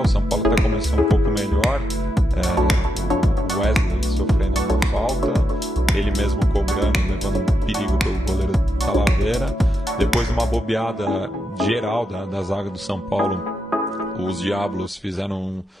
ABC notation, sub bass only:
X:1
M:4/4
L:1/16
Q:1/4=113
K:F#m
V:1 name="Sub bass" clef=bass
F,,,2 z F,,,2 z C,, z F,,, z2 C,, z F,,,2 z | B,,,2 z B,,,2 z F,,, z B,,, z2 B,,, z B,,,2 z | B,,,2 z B,,,2 z F,,, z B,,, z2 B,,, z B,,,2 z | B,,,2 z B,,,2 z F,,, z B,,, z2 B,,, z B,,,2 z |
B,,,2 z B,,,2 z F,,, z B,,, z2 A,,, z B,,,2 z | z16 | z16 |]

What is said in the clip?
O São Paulo até começou um pouco melhor, o o Wesley sofrendo uma falta, ele mesmo cobrando, levando um perigo para o goleiro Talavera. Depois de uma bobeada geral da, da zaga do São Paulo, os Diablos fizeram